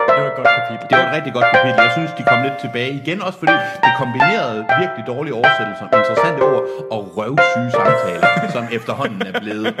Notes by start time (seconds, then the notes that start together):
0.08 C5 E5
0.45 D5 F5
0.93 E5 G5
1.42 D5 F5
1.54 C5 G5
1.78 D5 F5
2.27 D5 F5
3.47 D5 G5
3.83 G5 A#5
4.20 F5 A5
4.69 E5 G5
5.44 E5 G5
5.93 C5 E5
6.17 A#4 D5
6.41 G4 C5
7.38 C5 F5
7.74 A#4 D5
7.85 C5 E5
8.23 D5 F5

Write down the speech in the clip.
Det var et godt kapitel. Det var et rigtig godt kapitel. Jeg synes, de kom lidt tilbage igen, også fordi det kombinerede virkelig dårlige oversættelser, interessante ord og røvsyge samtaler, som efterhånden er blevet.